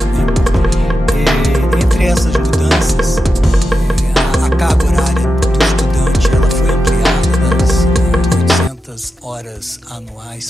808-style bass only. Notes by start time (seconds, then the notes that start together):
Already playing: G1
0.18 D#1
0.54 D#1
1.09 D#1
1.45 A#1
2.53 D#2
2.89 D#1
3.44 F1
3.98 F1
4.34 C2
5.42 G#1
5.97 F1
6.33 F1
6.87 F1
7.23 C2
8.32 F2